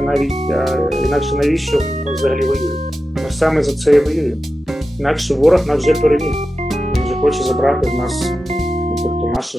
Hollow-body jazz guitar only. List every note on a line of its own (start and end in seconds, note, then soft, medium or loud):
3.16 3.28 D#3 medium
3.16 3.29 C#4 medium
3.16 3.29 G4 medium
3.16 3.29 C5 medium
3.92 4.04 D#3 medium
3.92 4.05 C#4 medium
3.92 4.05 G4 medium
3.92 4.05 C5 medium
4.68 4.80 D#3 medium
4.68 4.80 C#4 medium
4.68 4.80 G4 medium
4.68 4.81 C5 medium
6.70 7.08 G#3 medium
6.70 7.08 D4 medium
6.70 7.08 G4 medium
8.21 8.59 F#3 medium
8.21 8.59 C4 medium
8.21 8.60 F4 medium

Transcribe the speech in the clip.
навіть інакше навіщо ми взагалі воюємо? Ми саме за це і воюємо. Інакше ворог нас вже переміг. Він же хоче забрати в нас ну, тобто, наше